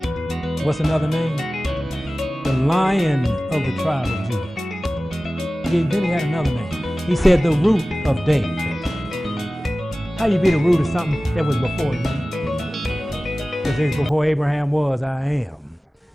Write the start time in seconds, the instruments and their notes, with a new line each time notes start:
0.03 fingered electric bass E2, clean electric guitar E2 B4, kick, closed hi-hat
0.16 fingered electric bass E2
0.29 fingered electric bass E2, clean electric guitar G#3 F#4, closed hi-hat
0.43 fingered electric bass E2, clean electric guitar B4
0.57 clean electric guitar D#4 C#5, closed hi-hat
0.71 clean electric guitar D#5
0.84 fingered electric bass E2, clean electric guitar B2 E5, kick, snare, closed hi-hat
1.12 clean electric guitar D#4 B4, closed hi-hat
1.26 clean electric guitar C#5
1.38 clean electric guitar G#3 F#4, closed hi-hat
1.54 clean electric guitar G#4
1.65 fingered electric bass C#2, clean electric guitar C#3 E3 B3 C#5, kick, closed hi-hat
1.69 clean electric guitar D#4 E4
1.77 fingered electric bass C#2
1.81 clean electric guitar B4
1.90 fingered electric bass C#2, clean electric guitar D#5, closed hi-hat
1.95 clean electric guitar B3
2.05 fingered electric bass C#2, clean electric guitar E5
2.18 clean electric guitar D#4 C#5, closed hi-hat
2.45 fingered electric bass C#2, clean electric guitar C#3 E5, snare, closed hi-hat
2.71 clean electric guitar D#3 B4, closed hi-hat
2.85 clean electric guitar G#4
2.98 clean electric guitar E3 F#4, closed hi-hat
3.24 fingered electric bass F#2, clean electric guitar C#5, kick, closed hi-hat
3.29 clean electric guitar F#2
3.38 fingered electric bass F#2
3.51 fingered electric bass F#2, clean electric guitar G#3 G#4, closed hi-hat
3.64 fingered electric bass F#2, clean electric guitar B4
3.78 clean electric guitar E4 C#5, closed hi-hat
3.91 clean electric guitar D#5
4.04 fingered electric bass F#2, clean electric guitar A2 E5, kick, snare, closed hi-hat
4.30 clean electric guitar G#2 B4, closed hi-hat
4.43 clean electric guitar C#5
4.56 clean electric guitar F#2 F#4, closed hi-hat
4.71 clean electric guitar G#4
4.84 clean electric guitar E2 C#5, fingered electric bass E2, kick, closed hi-hat
4.97 fingered electric bass E2, clean electric guitar B4
5.11 fingered electric bass E2, clean electric guitar G#3 D#5, closed hi-hat
5.24 fingered electric bass E2, clean electric guitar E5
5.38 clean electric guitar D#4 C#5, closed hi-hat
5.64 fingered electric bass E2, clean electric guitar B2 E5, snare, closed hi-hat
5.91 clean electric guitar D#4 B4, closed hi-hat
6.04 clean electric guitar G#4
6.17 clean electric guitar G#3 F#4, closed hi-hat
6.45 clean electric guitar E2 B4, fingered electric bass E2, kick, closed hi-hat
6.57 clean electric guitar C#5
6.71 fingered electric bass D#2, clean electric guitar D#4 D#5, closed hi-hat
6.84 fingered electric bass E2, clean electric guitar B4
6.97 clean electric guitar E3 D#5, closed hi-hat
7.11 clean electric guitar B4
7.24 fingered electric bass E2, clean electric guitar G#3 F#4, snare, closed hi-hat
7.38 clean electric guitar G#4
7.50 fingered electric bass B1, clean electric guitar B2 B4, closed hi-hat
7.64 clean electric guitar D#5
7.76 clean electric guitar D#4, closed hi-hat
7.91 fingered electric bass E2, clean electric guitar G#4
8.02 clean electric guitar E2, fingered electric bass E2, kick, closed hi-hat
8.17 clean electric guitar D#5
8.29 fingered electric bass B1, clean electric guitar D#4, closed hi-hat
8.44 fingered electric bass E2, clean electric guitar D#5
8.58 clean electric guitar E3 G#4, closed hi-hat
8.71 clean electric guitar B4
8.84 fingered electric bass B1, clean electric guitar G#3 E5, kick, snare, closed hi-hat
9.11 clean electric guitar B2 B4, closed hi-hat
9.24 fingered electric bass G#2, clean electric guitar D#5
9.37 clean electric guitar D#4 F#5, closed hi-hat
9.65 fingered electric bass A1, clean electric guitar A2 B4, kick, closed hi-hat
9.79 clean electric guitar C#5
9.91 fingered electric bass G#1, clean electric guitar C#4 E5, closed hi-hat
10.05 fingered electric bass A1, clean electric guitar C#5
10.17 clean electric guitar E3 E5, closed hi-hat
10.31 clean electric guitar C#5
10.45 fingered electric bass A1, clean electric guitar G#3 G#4, snare, closed hi-hat
10.59 clean electric guitar A4
10.72 fingered electric bass E2, clean electric guitar E3 C#5, closed hi-hat
10.85 clean electric guitar E5
10.99 clean electric guitar C#4, closed hi-hat
11.11 fingered electric bass A1, clean electric guitar A4
11.25 fingered electric bass A1, clean electric guitar A2, kick, closed hi-hat
11.39 clean electric guitar E5
11.50 fingered electric bass E2, clean electric guitar C#4, closed hi-hat
11.63 fingered electric bass A1, clean electric guitar E5
11.78 clean electric guitar E3 A4, closed hi-hat
11.93 clean electric guitar C#5
12.05 fingered electric bass E2, clean electric guitar G#3 E5, kick, snare, closed hi-hat
12.32 clean electric guitar E3 B4, closed hi-hat
12.43 fingered electric bass D#2, clean electric guitar C#5
12.58 clean electric guitar B3 E5, closed hi-hat
12.74 clean electric guitar C#4
12.85 fingered electric bass G#1, clean electric guitar G#2 G#3 B3 D#4 B4, kick, closed hi-hat
12.90 clean electric guitar F#4
12.99 clean electric guitar C#5
13.09 fingered electric bass F#1, clean electric guitar D#5, closed hi-hat
13.14 clean electric guitar D#4
13.24 fingered electric bass G#1, clean electric guitar B4
13.38 clean electric guitar G#3 D#5, closed hi-hat
13.53 clean electric guitar B4
13.64 fingered electric bass G#1, clean electric guitar F#4, snare, closed hi-hat
13.70 clean electric guitar B3
13.79 clean electric guitar G#4
13.91 fingered electric bass D#2, clean electric guitar B4, closed hi-hat
13.95 clean electric guitar D#3
14.06 clean electric guitar D#5